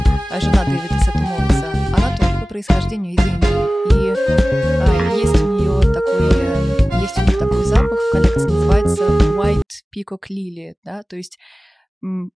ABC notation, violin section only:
X:1
M:4/4
L:1/16
Q:1/4=125
K:Dblyd
V:1 name="Violin section"
[Aa]8- [Aa]2 [Gg]6 | [Ff]2 [Ff]2 z2 [Ff]2 z2 [Ff]2 [Ff]2 z2 | z2 [Dd] [Ee] [Dd]4 [B,B]4 z4 | z2 [Dd] [Ee] [Dd]4 z [Ff] z [Gg] z4 |
z16 |]